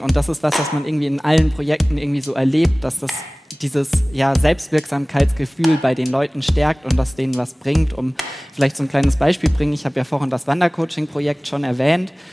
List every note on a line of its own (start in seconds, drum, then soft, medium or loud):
0.09 kick medium
0.09 closed hi-hat medium
0.54 clap loud
0.54 closed hi-hat medium
1.38 kick loud
1.38 closed hi-hat medium
1.80 kick medium
1.80 closed hi-hat medium
2.23 closed hi-hat soft
2.65 kick medium
2.65 closed hi-hat soft
3.09 finger snap loud
3.09 closed hi-hat medium
3.51 closed hi-hat soft
3.93 kick medium
3.93 closed hi-hat soft
4.35 kick medium
4.35 closed hi-hat medium
4.78 closed hi-hat soft
5.20 kick medium
5.20 closed hi-hat medium
5.64 finger snap loud
5.64 closed hi-hat medium
6.06 closed hi-hat soft
6.48 kick medium
6.48 closed hi-hat medium
6.91 kick loud
6.91 closed hi-hat medium
7.33 closed hi-hat soft
7.75 kick medium
7.75 closed hi-hat medium
8.19 finger snap loud
8.19 closed hi-hat medium
8.61 closed hi-hat soft
9.03 kick medium
9.03 closed hi-hat soft
9.46 kick loud
9.46 closed hi-hat medium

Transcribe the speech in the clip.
Und das ist was, was man irgendwie in allen Projekten irgendwie so erlebt, dass das dieses ja, Selbstwirksamkeitsgefühl bei den Leuten stärkt und das denen was bringt. Um vielleicht so ein kleines Beispiel bringen, ich habe ja vorhin das Wandercoaching-Projekt schon erwähnt